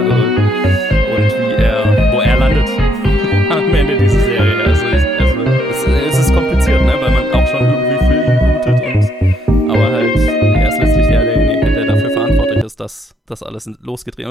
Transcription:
0.00 0.89 F#3 medium
0.00 0.89 B3 medium
0.00 0.87 D#4 medium
0.11 0.21 B2 loud
0.11 0.37 F#4 medium
0.37 0.48 G#2 loud
0.37 0.65 G#4 medium
0.64 0.75 F#2 loud
0.64 0.89 C#5 medium
0.91 1.01 G#1 loud
0.91 3.03 G#3 medium
0.91 5.16 A#3 medium
0.91 3.03 C4 medium
0.91 1.16 C5 loud
1.18 1.28 G#2 loud
1.18 2.00 C5 loud
1.58 1.68 G#1 loud
1.85 1.95 G#2 medium
1.98 2.09 G#1 loud
1.98 2.26 D#5 loud
2.25 2.35 G#1 loud
2.25 2.51 C5 medium
2.38 2.49 G#1 medium
2.52 2.62 G#1 loud
2.52 2.79 A#4 medium
2.78 2.89 F1 medium
2.78 2.86 G#4 medium
3.05 3.16 G1 loud
3.05 5.17 G3 medium
3.05 5.17 D#4 medium
3.05 4.39 G4 medium
3.32 3.43 G2 loud
3.72 3.83 G1 medium
3.99 4.09 G2 medium
4.12 4.23 G1 loud
4.39 4.50 G2 loud
4.39 4.65 F4 medium
4.66 4.77 D#2 loud
4.66 4.94 G4 medium
4.93 5.03 C#2 medium
4.93 5.19 C#5 medium
5.19 5.30 C2 loud
5.19 7.32 C3 medium
5.19 7.32 C4 medium
5.19 9.44 D#4 medium
5.19 7.32 G4 medium
5.19 7.32 A#4 medium
5.19 5.27 C5 loud
5.46 5.57 C3 loud
5.46 5.60 C5 medium
5.60 5.99 A#4 medium
5.87 5.97 C2 loud
6.00 6.67 A#4 medium
6.13 6.24 C3 medium
6.27 6.37 C2 loud
6.54 6.64 C2 loud
6.67 6.77 C2 medium
6.67 7.04 C5 medium
6.80 6.91 C2 loud
7.07 7.18 G#1 medium
7.07 7.32 C5 medium
7.34 7.44 B1 loud
7.34 9.46 B3 medium
7.34 9.46 F#4 medium
7.34 8.91 D#5 medium
7.61 7.71 B2 loud
8.01 8.11 B1 medium
8.28 8.38 B2 medium
8.41 8.51 B1 medium
8.68 8.78 B2 loud
8.94 9.05 G#2 loud
9.21 9.32 F#2 medium
9.48 9.59 G#1 loud
9.48 11.32 A#3 medium
9.48 9.62 D#4 loud
9.48 11.32 D#4 medium
9.48 11.32 G4 medium
9.75 9.85 G#2 loud
9.75 9.89 G4 medium
9.75 10.00 C5 medium
10.01 10.09 F4 medium
10.01 10.26 C5 medium
10.15 10.26 G#1 loud
10.15 10.29 D#4 medium
10.28 10.55 D#5 loud
10.42 10.52 G#2 loud
10.42 10.56 F4 medium
10.55 10.66 G#1 loud
10.55 10.81 F5 loud
10.82 10.93 G#1 medium
10.82 10.96 D#4 medium
10.82 11.65 D#5 loud
10.96 11.06 G#1 medium
11.09 11.19 G#1 loud
11.22 11.29 F4 medium
11.36 11.46 G#1 loud
11.36 12.62 C#4 medium
11.36 11.49 D#4 medium
11.36 12.62 F4 medium
11.36 12.62 G#4 medium
11.62 11.73 G#1 loud
11.62 11.76 D#4 loud
11.62 12.62 C#5 medium
11.89 12.00 G#2 loud
11.89 12.03 G#4 medium
12.16 12.23 F4 medium
12.29 12.40 G#1 medium
12.29 12.43 D#4 medium
12.56 12.62 G#2 medium
12.56 12.62 F4 medium

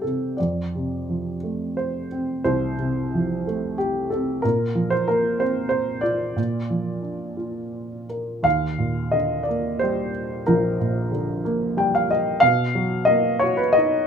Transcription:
0.00 0.04 C3 soft
0.00 0.38 C3 soft
0.00 0.39 G3 soft
0.00 0.34 D#4 soft
0.00 0.40 G4 soft
0.00 0.35 A4 medium
0.00 0.40 C5 medium
0.37 2.41 F2 soft
0.37 1.37 D5 medium
0.75 2.07 C3 soft
1.09 2.41 F3 soft
1.44 2.75 A3 soft
1.77 2.43 C5 medium
2.12 3.43 C4 soft
2.44 4.40 C2 soft
2.44 3.75 C5 medium
2.78 4.08 C3 soft
3.15 4.41 F3 soft
3.47 4.42 A3 soft
3.78 4.09 G4 medium
4.10 4.43 C4 soft
4.10 4.41 A4 medium
4.42 6.34 A#2 medium
4.42 4.93 A#4 medium
4.75 6.01 F3 soft
4.90 5.06 C5 medium
5.08 6.34 A#3 soft
5.08 5.41 A#4 medium
5.39 6.34 C4 soft
5.39 5.68 C5 medium
5.69 6.01 C5 medium
6.01 6.36 F4 soft
6.01 8.04 D5 medium
6.36 8.40 A#2 soft
6.70 8.06 F3 soft
7.02 8.40 D4 soft
7.37 8.41 F4 soft
8.09 8.44 A#4 soft
8.43 10.43 D#2 soft
8.43 9.15 F5 medium
8.78 10.10 A#2 soft
9.12 10.43 D3 soft
9.12 9.48 D#5 medium
9.43 9.80 D5 medium
9.49 10.77 A#3 soft
9.79 11.10 G3 soft
9.79 10.43 C5 medium
10.47 12.38 A#1 medium
10.47 11.40 A#4 medium
10.80 12.05 A#2 soft
11.12 12.37 D3 soft
11.45 12.39 A#3 medium
11.77 12.40 G3 medium
11.77 11.92 G5 medium
11.95 12.09 F5 medium
12.11 12.40 D#5 medium
12.40 14.07 B2 medium
12.40 13.04 F5 loud
12.75 14.07 F#3 medium
13.05 14.07 A#3 medium
13.05 13.42 D#5 medium
13.39 14.07 F#4 medium
13.39 13.58 C#5 medium
13.57 13.74 B4 medium
13.73 14.07 D#5 medium
13.78 14.07 D#4 medium

